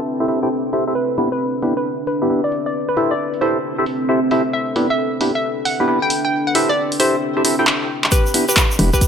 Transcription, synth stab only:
0.20 0.26 E4 medium
0.20 0.26 G4 medium
0.20 0.26 A4 medium
0.20 0.26 C5 medium
0.20 0.26 E5 medium
0.28 0.39 E4 medium
0.28 0.39 G4 medium
0.28 0.39 A4 medium
0.28 0.39 C5 medium
0.28 0.39 E5 medium
0.43 0.49 E4 medium
0.43 0.49 G4 medium
0.43 0.49 A4 medium
0.43 0.49 C5 medium
0.43 0.49 G5 loud
0.73 0.84 E4 medium
0.73 0.84 G4 medium
0.73 0.84 A4 medium
0.73 0.84 C5 medium
0.73 0.84 E5 medium
0.87 0.93 E4 medium
0.87 0.93 G4 medium
0.87 0.93 A4 medium
0.87 0.93 C5 medium
0.87 0.93 E5 medium
1.18 1.29 B3 medium
1.18 1.29 D4 medium
1.18 1.29 E4 medium
1.18 1.29 G4 medium
1.18 1.29 B4 loud
1.62 1.73 B3 medium
1.62 1.73 D4 medium
1.62 1.73 E4 medium
1.62 1.73 G4 medium
1.62 1.73 B4 medium
2.22 2.28 B3 medium
2.22 2.28 D4 medium
2.22 2.28 E4 medium
2.22 2.28 G4 medium
2.22 2.28 B4 loud
2.30 2.41 B3 medium
2.30 2.41 D4 medium
2.30 2.41 E4 medium
2.30 2.41 G4 medium
2.30 2.41 B4 medium
2.97 3.13 E4 medium
2.97 3.13 G4 medium
2.97 3.13 A4 medium
2.97 3.13 C5 medium
2.97 3.13 E5 loud
3.42 3.58 E4 medium
3.42 3.58 G4 medium
3.42 3.58 A4 medium
3.42 3.58 C5 medium
3.42 3.58 E5 loud
3.78 3.84 E4 medium
3.78 3.84 G4 medium
3.78 3.84 A4 medium
3.78 3.84 C5 medium
3.78 3.84 E5 medium
4.09 4.20 E4 medium
4.09 4.20 G4 medium
4.09 4.20 A4 medium
4.09 4.20 C5 medium
4.09 4.20 E5 medium
4.31 4.42 E4 medium
4.31 4.42 G4 medium
4.31 4.42 A4 medium
4.31 4.42 C5 medium
4.31 4.42 E5 loud
4.76 4.87 B3 medium
4.76 4.87 D4 medium
4.76 4.87 E4 medium
4.76 4.87 G4 medium
4.76 4.87 B4 loud
5.21 5.32 B3 medium
5.21 5.32 D4 medium
5.21 5.32 E4 medium
5.21 5.32 G4 medium
5.21 5.32 B4 medium
5.80 5.87 B3 medium
5.80 5.87 D4 medium
5.80 5.87 E4 medium
5.80 5.87 G4 medium
5.80 5.87 B4 loud
5.88 5.99 B3 medium
5.88 5.99 D4 medium
5.88 5.99 E4 medium
5.88 5.99 G4 medium
5.88 5.99 B4 medium
6.55 6.71 E4 medium
6.55 6.71 G4 medium
6.55 6.71 A4 medium
6.55 6.71 C5 medium
6.55 6.71 E5 loud
7.00 7.16 E4 medium
7.00 7.16 G4 medium
7.00 7.16 A4 medium
7.00 7.16 C5 medium
7.00 7.16 E5 loud
7.37 7.43 E4 medium
7.37 7.43 G4 medium
7.37 7.43 A4 medium
7.37 7.43 C5 medium
7.37 7.43 E5 medium
7.45 7.56 E4 medium
7.45 7.55 G4 medium
7.45 7.55 A4 medium
7.45 7.56 C5 medium
7.45 7.56 E5 medium
7.59 7.65 E4 medium
7.59 7.65 G4 medium
7.59 7.65 A4 medium
7.59 7.65 C5 medium
7.59 7.65 G5 loud
8.34 8.45 B3 loud
8.34 8.45 D4 medium
8.34 8.45 E4 medium
8.34 8.45 G4 medium
8.34 8.45 B4 loud
8.79 8.90 B3 medium
8.79 8.90 D4 medium
8.79 8.90 E4 medium
8.79 8.90 G4 medium
8.79 8.90 B4 loud

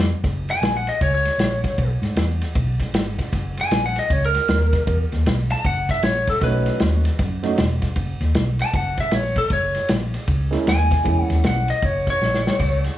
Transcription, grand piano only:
6.41 6.99 F#3 medium
6.41 7.00 A3 medium
6.41 6.99 C#4 medium
6.41 7.00 D#4 medium
7.43 7.56 F#3 medium
7.43 7.56 A3 medium
7.43 7.56 C#4 medium
7.43 7.56 D#4 medium
10.51 10.64 G#3 medium
10.51 10.65 A#3 medium
10.51 10.65 C#4 medium
10.51 10.65 E4 medium
11.04 11.63 G#3 medium
11.04 11.63 A#3 soft
11.04 11.63 C#4 soft
11.04 11.63 E4 medium

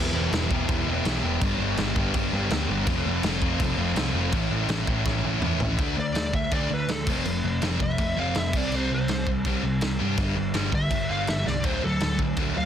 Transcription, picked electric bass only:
0.14 0.27 E1 medium
0.32 0.45 E1 medium
0.51 0.63 E1 medium
0.69 0.82 E1 medium
0.87 1.00 E1 medium
1.05 1.18 B1 medium
1.24 1.37 E1 loud
1.41 1.54 G1 loud
1.60 1.73 G1 medium
1.78 1.91 G1 loud
1.96 2.09 G1 medium
2.14 2.27 G1 medium
2.33 2.45 G1 medium
2.51 2.64 D2 medium
2.69 2.82 G1 medium
2.87 3.00 F1 loud
3.05 3.18 F1 medium
3.24 3.37 F1 loud
3.42 3.55 F1 medium
3.60 3.73 F1 loud
3.78 3.91 F1 medium
3.96 4.09 C2 medium
4.14 4.27 F1 loud
4.33 4.46 A1 loud
4.51 4.64 A1 medium
4.68 4.82 A1 loud
4.87 5.00 A1 medium
5.05 5.18 A1 medium
5.24 5.37 A1 medium
5.42 5.55 E2 medium
5.60 5.73 A1 medium
5.79 5.93 D2 loud
5.97 6.12 D2 medium
6.15 6.30 D2 medium
6.33 6.48 D2 medium
6.51 6.66 D2 medium
6.70 6.84 D2 medium
6.88 7.03 D2 medium
7.07 7.21 F1 medium
7.25 7.40 F1 loud
7.44 7.58 F1 medium
7.62 7.76 F1 medium
7.80 7.94 F1 medium
7.98 8.13 F1 medium
8.17 8.31 F1 medium
8.36 8.50 F1 medium
8.53 8.68 C2 medium
8.72 8.86 C2 loud
8.90 9.04 C2 medium
9.09 9.23 C2 medium
9.27 9.41 C2 medium
9.45 9.59 C2 medium
9.63 9.78 C2 medium
9.82 9.96 C2 medium
10.01 10.15 G2 medium
10.18 10.32 G1 medium
10.36 10.51 G1 medium
10.54 10.69 G1 medium
10.72 10.87 G1 medium
10.90 11.05 G1 medium
11.10 11.24 G1 medium
11.29 11.43 G1 medium
11.48 11.61 C2 medium
11.64 11.78 D2 medium
11.83 11.97 D2 medium
12.02 12.16 D2 loud
12.19 12.33 D2 medium
12.37 12.51 D2 medium
12.56 12.65 D2 medium

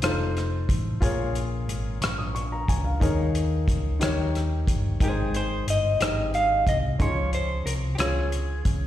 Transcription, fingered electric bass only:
0.02 0.64 F1 medium
0.69 0.99 A1 medium
1.02 1.64 A#1 medium
1.68 1.98 G#1 medium
2.01 2.64 A#1 medium
2.68 2.99 C#2 medium
3.01 3.64 D#2 medium
3.67 3.98 C#2 medium
4.01 4.63 D#2 medium
4.67 4.98 G1 medium
5.00 5.63 G#1 medium
5.67 5.98 G1 medium
6.00 6.63 G#1 medium
6.66 6.97 C2 medium
7.00 7.62 C#2 medium
7.65 7.96 C2 medium
7.99 8.61 C#2 medium
8.65 8.87 C#2 medium

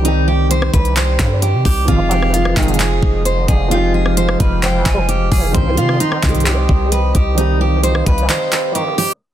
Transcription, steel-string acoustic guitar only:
0.05 0.26 D#4 medium
0.28 0.49 G4 medium
0.51 0.71 C5 medium
0.73 0.94 B4 medium
0.96 1.39 C5 medium
1.42 1.63 G4 medium
1.65 1.86 G4 medium
1.88 2.09 F4 loud
2.11 2.32 G4 medium
2.34 2.55 F4 medium
2.57 2.78 G#4 medium
2.79 3.23 G#4 medium
3.25 3.46 C5 medium
3.48 3.69 G#4 medium
3.71 3.92 F4 loud
3.94 4.15 G#4 medium
4.17 4.38 C5 medium
4.40 4.61 B4 medium
4.63 5.06 C5 medium
5.09 5.30 G4 medium
5.32 5.52 G#4 medium
5.54 5.75 C5 loud
5.77 5.98 F4 medium
6.00 6.21 D#4 medium
6.23 6.44 G4 medium
6.46 6.89 G4 medium
6.92 7.13 B4 medium
7.15 7.36 G4 medium
7.38 7.59 D#4 medium
7.61 7.82 G4 medium
7.83 8.04 C5 medium
8.06 8.27 B4 medium
8.29 8.72 C5 medium
8.75 8.96 G4 medium
8.98 9.14 G4 medium

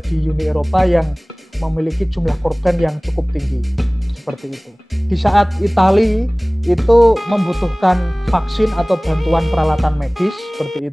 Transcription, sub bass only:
0.04 0.38 A#1 loud
0.42 0.76 D2 medium
0.79 1.13 A#1 medium
1.54 1.74 G#1 loud
1.92 2.12 A#1 loud
2.14 2.28 G1 medium
2.28 2.84 G#1 medium
3.04 3.38 A#1 loud
3.42 3.76 C2 medium
3.79 4.13 A#1 medium
4.92 5.26 D2 loud
5.28 5.99 D#2 loud
6.04 6.38 A#1 loud
6.41 6.75 D2 medium
6.79 7.13 A#1 medium
7.54 7.74 G#1 loud
7.92 8.12 A#1 loud
8.14 8.27 G1 medium
8.28 8.84 G#1 loud
9.04 9.38 A#1 loud
9.42 9.76 C2 medium
9.79 10.13 A#1 medium

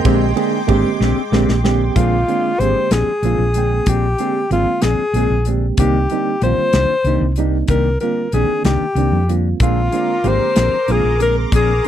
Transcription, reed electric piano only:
0.04 0.30 D3 medium
0.04 0.30 G#3 medium
0.04 0.30 A#3 medium
0.04 0.31 C4 medium
0.04 0.31 G4 loud
0.36 0.60 D3 medium
0.36 0.60 G#3 medium
0.36 0.61 A#3 medium
0.36 0.61 C4 medium
0.36 0.61 G#4 loud
0.67 1.16 D3 medium
0.67 1.17 G#3 medium
0.67 1.17 A#3 medium
0.67 1.17 C4 medium
0.67 1.17 G4 loud
1.32 1.56 D3 medium
1.32 1.57 G#3 medium
1.32 1.57 A#3 medium
1.32 1.57 C4 medium
1.32 1.57 G4 medium
1.64 1.95 D3 medium
1.64 1.96 G#3 medium
1.64 1.96 A#3 medium
1.64 1.96 C4 medium
1.64 1.96 G4 medium
1.97 2.22 D3 medium
1.97 2.22 G#3 medium
1.97 2.22 A#3 medium
1.97 2.22 C4 medium
1.97 2.22 F4 medium
2.28 2.52 D3 medium
2.28 2.52 G#3 medium
2.28 2.53 A#3 medium
2.28 2.53 C4 medium
2.28 2.53 D4 medium
2.61 3.09 D3 medium
2.61 3.09 G#3 medium
2.61 3.09 A#3 medium
2.61 3.09 C4 soft
2.61 3.10 G4 medium
3.24 3.48 D3 medium
3.24 3.48 G#3 medium
3.24 3.48 A#3 medium
3.24 3.49 C4 medium
3.24 3.49 F4 medium
3.56 4.04 D3 medium
3.56 4.04 G#3 medium
3.56 4.05 A#3 soft
3.56 4.05 C4 soft
3.56 4.05 G5 medium
4.19 4.43 D3 medium
4.19 4.43 G#3 medium
4.19 4.44 A#3 medium
4.19 4.44 C4 medium
4.19 4.44 G4 medium
4.50 4.99 D3 medium
4.50 5.00 G#3 medium
4.50 5.00 A#3 medium
4.50 5.00 C4 medium
4.50 5.00 F4 medium
5.15 5.39 D3 medium
5.15 5.40 G#3 medium
5.15 5.40 A#3 medium
5.15 5.40 C4 medium
5.15 5.40 G#4 medium
5.47 5.78 D3 medium
5.47 5.79 G#3 soft
5.47 5.78 A#3 medium
5.47 5.79 C4 soft
5.47 5.80 G4 medium
5.79 6.04 D3 medium
5.79 6.04 G3 medium
5.79 6.04 A#3 medium
5.79 6.05 C4 medium
5.79 6.05 D#4 medium
6.11 6.35 D3 medium
6.11 6.35 G3 medium
6.11 6.35 A#3 medium
6.11 6.35 C4 medium
6.11 6.35 D#4 medium
6.44 6.92 D3 medium
6.44 6.92 G3 medium
6.44 6.92 A#3 medium
6.44 6.92 C4 medium
6.44 6.93 F4 medium
7.06 7.30 D3 medium
7.06 7.31 G3 medium
7.06 7.31 A#3 medium
7.06 7.31 C4 medium
7.06 7.31 D#4 medium
7.38 7.87 G3 medium
7.38 7.87 A#3 medium
7.38 7.87 C4 medium
7.38 7.87 D4 medium
7.38 7.88 D#4 medium
8.01 8.26 D3 medium
8.01 8.26 G3 medium
8.01 8.26 A#3 medium
8.01 8.27 C4 medium
8.01 8.27 F4 medium
8.34 8.82 D3 medium
8.34 8.83 D#3 medium
8.34 8.83 A#3 medium
8.34 8.83 C4 medium
8.34 8.83 D4 medium
8.96 9.21 D3 medium
8.96 9.22 G3 soft
8.96 9.22 A#3 medium
8.96 9.22 C4 medium
8.96 9.22 D4 medium
9.29 9.59 D3 medium
9.29 9.61 G3 soft
9.29 9.61 A#3 soft
9.29 9.61 C4 soft
9.29 9.61 F4 medium
9.61 9.86 D3 medium
9.61 9.87 G#3 medium
9.61 9.87 A#3 medium
9.61 9.87 C4 medium
9.61 9.87 F4 medium
9.92 10.17 D3 medium
9.92 10.17 G#3 medium
9.92 10.18 A#3 medium
9.92 10.18 C4 medium
9.92 10.18 D4 medium
10.23 10.73 D3 medium
10.23 10.73 G#3 medium
10.23 10.73 A#3 medium
10.23 10.74 C4 medium
10.23 10.74 G4 medium
10.88 11.13 D3 medium
10.88 11.13 G#3 medium
10.88 11.13 A#3 medium
10.88 11.13 C4 medium
10.88 11.14 F4 medium
11.20 11.69 D3 soft
11.20 11.69 G#3 soft
11.20 11.69 A#3 soft
11.20 11.69 C4 medium
11.20 11.70 G#4 medium
11.84 11.87 D3 medium

